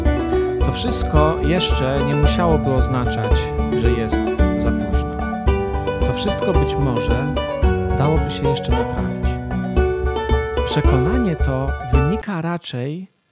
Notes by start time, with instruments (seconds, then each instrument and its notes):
0.05 nylon-string guitar B2, hollow-body jazz guitar D4, charango B4 D5 F#5, bombo low
0.17 hollow-body jazz guitar E4 F#4
0.32 nylon-string guitar B3 D4 F#4, hollow-body jazz guitar F#4, charango B4 D5 F#5, bombo rim, bombo low
0.48 charango D5 F#5
0.60 nylon-string guitar F#2, hollow-body jazz guitar B4, charango B4 D5 F#5, bombo low
0.87 nylon-string guitar B3 D4 F#4, charango B4 D5 F#5, bombo rim, bombo low
1.01 charango D5 F#5, bombo low
1.14 nylon-string guitar D3, hollow-body jazz guitar F#4, charango A4 D5 F#5, bombo low
1.42 nylon-string guitar A3, charango A4 D5 F#5, bombo low
1.55 hollow-body jazz guitar A4, charango D5 F#5
1.69 nylon-string guitar D3, charango A4 D5 F#5, hollow-body jazz guitar A4, bombo low
1.95 nylon-string guitar A3, charango A4 D5 F#5, bombo low
2.00 hollow-body jazz guitar B4
2.09 hollow-body jazz guitar A4, charango D5 F#5
2.23 nylon-string guitar A2, charango A4 D5 F#5, hollow-body jazz guitar D5, bombo low
2.50 nylon-string guitar A3, charango A4 D5 F#5, bombo low
2.64 charango D5 F#5
2.77 nylon-string guitar D3, charango A4 D5 F#5, bombo low
3.04 nylon-string guitar A3, charango A4 D5 F#5, bombo low
3.17 charango D5 F#5
3.24 hollow-body jazz guitar B4
3.31 nylon-string guitar D3, charango A4 D5 F#5, hollow-body jazz guitar A4, bombo low
3.57 nylon-string guitar A3, charango A4 D5 F#5, bombo low
3.71 hollow-body jazz guitar F#4, charango D5 F#5
3.83 nylon-string guitar D3, hollow-body jazz guitar F#4, charango A4 D5 F#5, bombo low
4.11 nylon-string guitar A3, hollow-body jazz guitar E4, charango A4 D5 F#5, bombo low
4.25 hollow-body jazz guitar F#4, charango D5 F#5
4.38 nylon-string guitar F#3, hollow-body jazz guitar D4, charango A4 D5 F#5, bombo low
4.65 nylon-string guitar A3, charango A4 D5 F#5, bombo low
4.80 charango D5 F#5
4.91 nylon-string guitar D3, charango A4 D5 F#5, bombo low
5.19 nylon-string guitar A3, charango A4 D5 F#5, bombo rim, bombo low
5.32 charango D5 F#5
5.46 nylon-string guitar G2, charango G4 B4 D5 G5 B5, hollow-body jazz guitar G4, bombo low
5.73 nylon-string guitar D3, charango B4 D5 G5 B5, bombo low
5.87 hollow-body jazz guitar B4, charango B4 D5 B5
6.00 nylon-string guitar B3, hollow-body jazz guitar B4, charango B4 D5 G5 B5, bombo low
6.26 nylon-string guitar D3, charango B4 D5 G5 B5, hollow-body jazz guitar D5, bombo low
6.41 hollow-body jazz guitar B4, charango B4 D5 B5
6.54 nylon-string guitar D3, charango G4 B4 D5 G5 B5, hollow-body jazz guitar G4, bombo low
6.80 nylon-string guitar D4, charango B4 D5 G5 B5, bombo low
6.95 charango B4 D5 B5, hollow-body jazz guitar B4
7.08 nylon-string guitar B3, charango B4 D5 G5 B5, hollow-body jazz guitar B4, bombo low
7.34 nylon-string guitar D3, charango B4 D5 G5 B5, hollow-body jazz guitar D5, bombo low
7.48 charango B4 D5 B5, hollow-body jazz guitar C#5
7.62 nylon-string guitar F#2, hollow-body jazz guitar F#4, charango A#4 C#5 F#5, bombo low
7.89 nylon-string guitar C#3, charango A#4 C#5 F#5, bombo low
8.02 hollow-body jazz guitar A4, charango C#5 F#5
8.15 nylon-string guitar C#4, charango A#4 C#5 F#5, bombo low
8.43 nylon-string guitar C#3, charango A#4 C#5 F#5, hollow-body jazz guitar A#4, bombo low
8.56 charango C#5 F#5
8.69 nylon-string guitar B2, charango B4 D5 F#5, hollow-body jazz guitar B4, bombo low
8.96 nylon-string guitar F#3, charango B4 D5 F#5, bombo low
9.09 charango D5 F#5
9.23 nylon-string guitar F#4, charango B4 D5 F#5, bombo low
9.51 nylon-string guitar F#3, charango B4 D5 F#5, bombo rim, bombo low
9.64 charango D5 F#5
9.76 hollow-body jazz guitar F#4, charango A4 D5 F#5, bombo low
10.03 charango A4 D5 F#5, bombo low
10.16 hollow-body jazz guitar A4, charango D5 F#5
10.29 hollow-body jazz guitar A4, charango A4 D5, bombo low
10.33 charango F#5
10.57 charango A4 D5 F#5, hollow-body jazz guitar B4, bombo low
10.71 hollow-body jazz guitar A4, charango D5 F#5
10.84 hollow-body jazz guitar F#4, charango A4 D5 F#5, bombo low
11.12 charango A4 D5 F#5, bombo low
11.26 charango D5 F#5
11.39 charango A4 D5 F#5, bombo low
11.66 charango A4 D5 F#5, bombo low
11.80 charango D5 F#5
11.93 charango A4 D5 F#5, hollow-body jazz guitar A4, bombo low